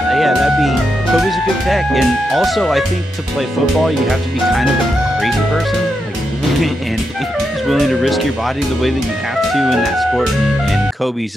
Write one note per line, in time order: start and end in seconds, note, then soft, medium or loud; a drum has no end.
0.00 0.34 D#2 medium
0.00 0.59 D#3 medium
0.00 0.58 A3 medium
0.00 0.58 C#4 medium
0.00 0.58 F#4 loud
0.00 0.67 F#5 loud
0.23 0.35 F3 medium
0.23 0.35 A3 medium
0.23 0.36 C#4 medium
0.23 0.35 D#4 medium
0.23 0.35 F#4 medium
0.35 0.76 C#2 loud
0.35 kick soft
0.35 hi-hat pedal medium
0.35 ride medium
0.64 1.17 F#3 loud
0.64 0.77 F#3 medium
0.64 0.77 A3 soft
0.64 1.17 A3 loud
0.64 1.16 C4 loud
0.64 0.77 C4 medium
0.64 0.77 D#4 medium
0.64 0.77 F#4 medium
0.64 1.17 G#4 loud
0.64 0.82 F5 loud
0.77 1.18 G#1 medium
0.77 1.06 D#5 medium
0.77 kick soft
0.77 ride medium
1.05 1.24 F#5 loud
1.05 snare medium
1.18 1.59 A1 medium
1.18 kick soft
1.18 hi-hat pedal medium
1.18 ride medium
1.23 1.49 A5 loud
1.47 1.67 G5 loud
1.47 snare medium
1.60 2.00 C#2 medium
1.60 kick soft
1.60 ride medium
1.65 2.36 G#5 loud
1.90 2.01 E3 medium
1.90 2.01 B3 medium
1.90 2.02 C#4 medium
1.90 2.02 D#4 medium
1.90 2.02 G#4 medium
2.02 2.42 D#2 loud
2.02 kick soft
2.02 hi-hat pedal medium
2.02 ride medium
2.30 ride medium
2.34 2.52 F#5 loud
2.43 2.84 E2 medium
2.43 kick soft
2.43 ride medium
2.50 2.75 E5 medium
2.75 2.82 C#5 loud
2.84 3.25 F#2 medium
2.84 kick soft
2.84 hi-hat pedal medium
2.84 ride medium
3.13 ride soft
3.26 3.67 G#2 medium
3.26 3.90 E3 medium
3.26 3.90 B3 medium
3.26 3.90 C#4 medium
3.26 3.90 G#4 loud
3.26 kick soft
3.26 ride medium
3.56 3.94 E3 medium
3.56 3.94 B3 medium
3.56 3.94 C#4 medium
3.56 3.94 D#4 medium
3.56 3.94 G#4 medium
3.68 4.08 F#2 loud
3.68 kick soft
3.68 hi-hat pedal medium
3.68 ride medium
3.95 4.48 F3 loud
3.95 4.08 G#3 medium
3.95 4.47 B3 medium
3.95 4.08 B3 medium
3.95 4.48 C#4 medium
3.95 4.08 C#4 medium
3.95 4.08 F4 medium
3.95 4.48 G#4 loud
3.95 4.08 G#4 medium
3.95 ride medium
4.09 4.49 F2 medium
4.09 kick soft
4.09 ride medium
4.38 4.56 F#5 loud
4.38 snare medium
4.50 4.90 C#2 medium
4.50 hi-hat pedal medium
4.54 4.82 G#5 loud
4.65 snare medium
4.79 4.97 F5 loud
4.79 snare medium
4.91 5.32 F#1 medium
4.91 kick medium
4.91 crash medium
4.96 5.21 F#5 medium
5.20 5.39 G#5 loud
5.20 ride soft
5.32 5.72 G#1 medium
5.32 5.58 F#3 medium
5.32 5.59 A3 medium
5.32 5.59 C#4 medium
5.32 5.59 E4 medium
5.32 5.59 G#4 medium
5.32 kick soft
5.32 hi-hat pedal medium
5.32 ride medium
5.37 5.63 E5 medium
5.60 ride soft
5.65 6.14 C#5 medium
5.73 6.14 A1 medium
5.73 5.92 F#3 medium
5.73 5.92 A3 medium
5.73 5.92 E4 medium
5.73 5.92 G#4 medium
5.73 kick soft
5.73 ride medium
6.14 6.55 C#2 medium
6.14 6.34 F#3 medium
6.14 6.33 A3 medium
6.14 6.33 E4 medium
6.14 6.33 F#4 medium
6.14 kick soft
6.14 hi-hat pedal soft
6.14 ride medium
6.43 6.56 F3 medium
6.43 6.56 B3 medium
6.43 6.56 C4 medium
6.43 6.56 D#4 medium
6.43 6.57 F4 medium
6.43 snare soft
6.43 ride soft
6.55 6.96 F2 medium
6.55 6.75 F3 medium
6.55 6.75 B3 medium
6.55 6.75 D#4 medium
6.55 6.74 A4 medium
6.55 kick soft
6.55 ride medium
6.98 7.38 D#2 loud
6.98 kick soft
6.98 hi-hat pedal medium
6.98 ride medium
7.15 7.24 G5 loud
7.23 7.36 F5 loud
7.34 7.47 D5 medium
7.39 7.79 D2 medium
7.39 kick soft
7.39 ride medium
7.45 7.57 D#5 loud
7.56 7.66 C5 medium
7.65 7.78 B4 loud
7.77 8.20 F2 medium
7.77 7.88 D5 medium
7.77 kick soft
7.77 hi-hat pedal medium
7.77 ride medium
7.87 8.25 C5 loud
8.06 8.16 F#3 loud
8.06 8.16 D#4 medium
8.06 8.16 E4 medium
8.06 8.16 G#4 loud
8.06 ride medium
8.10 8.21 F#3 medium
8.10 8.21 B3 medium
8.10 8.22 D#4 medium
8.10 8.22 E4 medium
8.10 8.22 G#4 medium
8.21 8.61 E2 medium
8.21 kick soft
8.21 ride medium
8.61 9.02 D#2 loud
8.61 9.26 F#3 loud
8.61 9.26 D#4 medium
8.61 9.26 E4 medium
8.61 9.26 G#4 loud
8.61 kick soft
8.61 hi-hat pedal medium
8.61 ride medium
9.02 9.43 F#2 medium
9.02 kick soft
9.02 ride medium
9.08 9.32 D#5 medium
9.35 9.52 E5 loud
9.43 9.84 E2 medium
9.43 kick soft
9.43 hi-hat pedal medium
9.43 ride medium
9.50 9.76 F#5 loud
9.72 9.86 F#3 medium
9.72 9.86 C#4 medium
9.72 9.86 D#4 medium
9.72 9.86 F4 medium
9.72 9.86 A4 medium
9.72 ride soft
9.76 9.94 G#5 loud
9.85 10.26 D#2 medium
9.85 kick soft
9.85 ride medium
9.92 10.17 F#5 loud
10.18 10.34 A4 medium
10.26 10.67 C#2 loud
10.26 kick soft
10.26 hi-hat pedal medium
10.26 ride medium
10.32 10.58 C#5 medium
10.59 10.75 F5 medium
10.67 10.91 G#1 medium
10.67 kick soft
10.67 ride medium
10.73 10.91 F#5 medium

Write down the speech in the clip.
I yeah, that'd be Kobe's a good pick. And also I think to play football you have to be kind of a crazy person, like and just willing to risk your body the way that you have to in that sport and and Kobe's